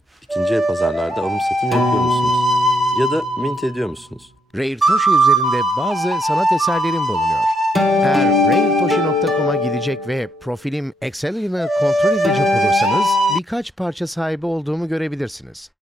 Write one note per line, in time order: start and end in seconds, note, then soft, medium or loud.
0.29 0.94 D5 medium
0.93 1.12 E5 medium
1.11 1.24 A5 medium
1.23 1.77 G5 medium
1.72 4.03 B2 soft
1.72 3.66 B5 medium
4.81 4.90 D6 medium
4.88 4.98 E6 medium
4.97 5.45 D6 medium
5.44 5.92 B5 medium
5.91 6.13 G5 medium
6.12 6.24 B5 medium
6.22 6.59 A5 medium
6.59 6.70 D6 medium
6.69 7.16 B5 medium
7.15 7.78 A5 medium
7.75 10.02 G3 medium
7.75 9.80 G5 medium
8.14 9.65 D4 soft
8.52 10.03 G4 soft
8.90 10.41 A4 soft
9.27 10.79 D5 soft
11.58 11.69 E5 medium
11.67 12.28 D5 medium
12.25 13.39 G3 soft
12.25 12.91 G5 medium
12.89 13.39 B5 medium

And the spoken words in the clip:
İkinci el pazarlarda alım satım yapıyor musunuz? Ya da mint ediyor musunuz? Raretoshi üzerinde bazı sanat eserlerim bulunuyor. Eğer raretoshi.com'a gidecek ve profilim Excel'ini kontrol edecek olursanız birkaç parça sahibi olduğumu görebilirsiniz.